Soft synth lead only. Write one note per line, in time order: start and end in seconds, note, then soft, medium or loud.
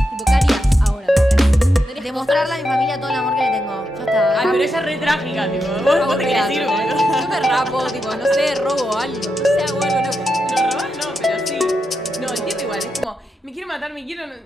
0.27 0.41 G5 medium
1.08 1.53 C#5 loud
2.29 2.43 D5 medium
2.65 2.70 G5 medium
2.73 2.82 G5 medium
3.10 3.39 A5 medium
3.41 3.55 G5 medium
4.08 4.36 E5 medium
4.44 4.49 F#4 medium
4.53 4.62 F#4 medium
5.87 6.01 D5 medium
6.23 6.29 G5 medium
6.32 6.41 G5 medium
6.68 6.97 A5 medium
6.99 7.08 A5 medium
7.13 7.18 A5 medium
7.44 7.58 G5 medium
8.25 8.70 C#5 medium
9.45 9.59 D5 medium
9.82 9.87 G5 medium
9.90 9.99 G5 medium
10.26 10.55 A5 medium
10.57 10.71 G5 medium
11.24 11.52 E5 medium
11.61 11.66 F#4 medium
11.69 11.78 F#4 medium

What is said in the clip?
Tipo, ¿qué harías ahora, ¿entendés? ¿No harías Demostrarle a mi familia todo el amor que le tengo. Ya está. Ay, pero ella es re trágica, tipo. Vos, vos te querés ir, boludo. Yo me rapo, tipo, no sé, robo algo. No sé, hago algo loco, ¿entendés? No, robar no, pero sí. No, No. entiendo igual. Es como, me quiero matar, me quiero.